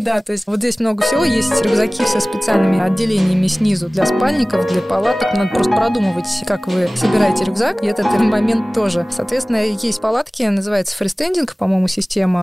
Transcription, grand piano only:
1.01 1.48 B4 medium
1.01 1.52 D#5 medium
1.51 1.58 A#4 medium
1.51 1.56 C#5 medium
1.67 1.77 F#4 medium
1.67 1.74 A#4 medium
1.99 2.48 G#4 medium
1.99 2.51 B4 medium
2.50 2.66 D#3 medium
2.50 2.66 G3 medium
2.50 2.66 C#4 medium
2.50 2.66 E4 medium
2.50 2.98 A#4 medium
2.50 2.97 C#5 medium
4.01 4.16 D#3 medium
4.01 4.17 G#3 medium
4.01 4.16 B3 medium
4.01 4.17 F#4 medium
4.01 4.53 D#5 medium
4.05 4.50 B4 medium
4.53 5.00 A#4 medium
4.53 4.99 C#5 medium
5.05 5.20 B4 medium
5.05 5.21 D#5 medium
5.21 5.68 D#5 medium
5.21 5.72 F#5 medium
5.51 5.67 D#3 medium
5.51 5.67 G#3 medium
5.51 5.68 B3 soft
5.51 5.68 F#4 medium
5.71 6.67 D#5 medium
5.71 6.67 G#5 medium
7.01 7.17 D#3 medium
7.01 7.17 G#3 medium
7.01 7.18 B3 medium
7.01 7.18 F#4 medium
7.19 7.39 G#2 medium
7.19 7.40 G#3 medium
7.19 7.40 B3 medium
7.19 7.41 F#4 medium
7.19 7.40 G#5 medium
7.70 10.14 A#4 soft
7.77 10.14 C#5 soft
7.86 10.14 F#5 soft
7.95 10.14 A#5 soft
8.03 10.14 G#2 medium
8.03 10.14 G#3 medium
8.03 10.14 B3 medium
8.03 10.14 F#4 medium
8.03 10.14 G#5 medium
8.03 10.14 C#6 soft
8.16 10.14 F#6 soft
8.28 10.14 A#6 soft

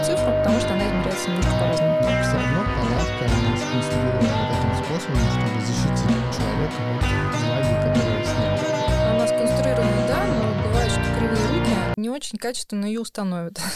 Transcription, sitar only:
0.00 0.46 D#4 medium
0.52 1.08 F4 medium
1.13 1.41 F4 medium
1.45 2.02 D#4 medium
2.07 2.37 C4 medium
2.38 3.00 B3 medium
2.98 3.27 F#4 medium
3.31 3.60 F4 medium
3.61 4.23 D#4 medium
4.24 4.91 D4 medium
4.91 5.18 C4 medium
5.18 6.68 F#4 medium
7.03 7.34 B3 medium
7.33 7.95 D#4 medium
7.96 8.24 F4 medium
8.27 8.58 D#4 medium
8.58 8.62 D4 medium
8.63 8.70 D#4 medium
8.73 8.89 D4 medium
8.90 10.40 D#4 medium
9.82 10.13 F4 medium
10.13 10.77 F#4 medium
10.76 11.37 G4 medium
11.37 11.94 F4 medium

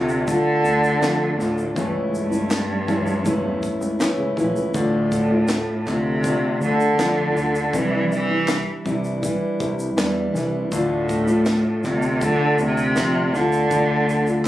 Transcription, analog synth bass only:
0.00 0.35 D2 loud
0.64 0.95 D2 loud
1.01 1.32 F2 medium
1.38 1.69 D2 loud
1.76 2.65 C#2 loud
2.88 3.19 C#2 loud
3.26 3.41 C#2 loud
3.44 3.59 E2 medium
3.81 3.96 C#2 loud
4.18 4.34 C#2 medium
4.37 4.52 A#1 loud
4.55 4.71 C#2 medium
4.74 5.64 D2 loud
5.86 6.32 D2 loud
6.61 6.92 D2 loud
6.98 7.29 F2 loud
7.35 7.66 D2 medium
7.73 8.63 C2 medium
8.85 9.31 C2 loud
9.60 9.91 C2 loud
9.97 10.28 E2 loud
10.34 10.65 C2 medium
10.72 11.61 D2 loud
11.84 12.30 D2 loud
12.58 12.98 D2 loud
12.96 13.27 F2 loud
13.33 13.64 D2 medium
13.71 14.47 D2 loud

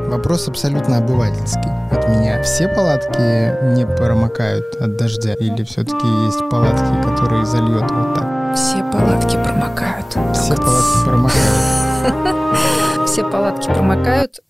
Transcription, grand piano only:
0.00 0.66 A#2 medium
0.00 0.66 G#3 medium
0.00 0.67 C4 medium
0.00 0.67 D4 medium
0.00 0.67 A#4 medium
0.74 1.84 A#2 medium
0.74 1.84 G#3 medium
0.74 1.85 C4 medium
0.74 1.85 D4 medium
0.74 1.85 G#4 medium
1.14 1.50 A#5 medium
1.53 1.89 F5 medium
1.91 3.02 C3 medium
1.91 3.02 G3 medium
1.91 3.02 C4 medium
1.91 3.02 D#4 medium
1.91 3.03 A#4 medium
3.08 4.19 C3 medium
3.08 4.19 G3 medium
3.08 4.20 D4 medium
3.08 4.20 D#4 medium
3.08 4.20 F4 medium
6.63 7.73 C3 medium
6.63 7.73 D#3 medium
6.63 7.73 G3 medium
6.63 7.74 A#4 loud
6.63 7.73 D5 medium
7.80 8.90 C3 medium
7.80 8.91 D#3 medium
7.80 8.90 G3 medium
7.80 8.91 D4 medium
7.80 8.91 F4 medium
8.98 10.08 A#2 medium
8.98 10.08 G#3 medium
8.98 10.09 C4 medium
8.98 10.09 D#4 medium
8.98 9.06 G#4 medium
9.07 10.12 A#4 medium
10.15 11.25 A#2 medium
10.15 11.26 D#3 medium
10.15 11.26 G#3 medium
10.15 11.26 C4 medium
10.15 11.27 G4 medium
11.34 12.43 C3 medium
11.34 12.44 E3 medium
11.34 12.44 G#3 medium
11.34 12.44 D#4 medium
11.34 12.45 A#4 medium
12.51 13.61 C3 medium
12.51 13.62 E3 medium
12.51 13.61 G#3 medium
12.51 13.61 D#4 medium
12.51 13.62 A#4 medium
13.68 14.23 F3 medium
13.68 14.23 C4 medium
13.68 14.23 D4 medium
13.68 14.23 D#4 medium
13.68 14.23 G4 medium
13.68 14.23 A#4 medium

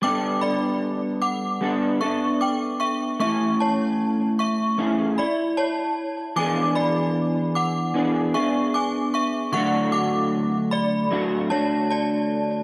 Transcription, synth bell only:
0.03 0.41 G5 medium
0.03 0.41 D6 medium
0.41 0.80 D5 medium
0.41 0.80 B5 medium
1.22 1.60 F#5 medium
1.22 1.59 D6 medium
2.01 2.39 E5 soft
2.01 2.39 C#6 medium
2.41 2.60 G5 soft
2.41 2.60 D6 medium
2.80 2.99 E5 medium
2.80 2.99 C#6 medium
3.20 3.58 E5 medium
3.20 3.58 C#6 medium
3.60 3.98 C#5 soft
3.60 3.98 A5 medium
4.39 4.77 E5 soft
4.39 4.77 C#6 medium
5.18 5.56 D5 soft
5.18 5.56 B5 medium
5.57 6.13 C#5 medium
5.57 6.13 A5 medium
6.36 6.74 G#5 medium
6.36 6.74 D6 medium
6.75 7.14 D5 medium
6.75 7.14 B5 medium
7.55 7.94 F#5 medium
7.55 7.93 D6 medium
8.34 8.72 E5 soft
8.34 8.72 C#6 medium
8.74 8.94 G#5 medium
8.74 8.93 D6 medium
9.14 9.33 E5 medium
9.14 9.33 C#6 medium
9.53 9.91 F#5 medium
9.53 9.91 C#6 medium
9.92 10.31 F#5 medium
9.92 10.30 D6 medium
10.71 11.10 D5 medium
10.71 11.09 B5 medium
11.50 11.89 C#5 soft
11.50 11.88 A5 medium
11.90 12.47 D5 medium
11.90 12.46 A5 medium

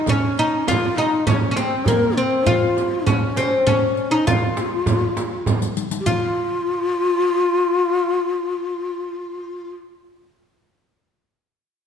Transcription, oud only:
0.09 0.39 C#4 medium
0.39 0.68 D#4 medium
0.68 0.98 F4 medium
0.98 1.26 D#4 medium
1.27 1.50 C#4 medium
1.51 1.56 C#4 medium
1.57 1.88 C4 medium
1.88 2.18 A#3 medium
2.17 2.46 C4 medium
2.47 3.06 F4 medium
3.07 3.37 C#4 medium
3.37 3.66 C4 medium
3.67 4.11 C#4 medium
4.11 4.27 D#4 medium
4.27 5.43 F4 medium
6.06 9.70 F4 medium

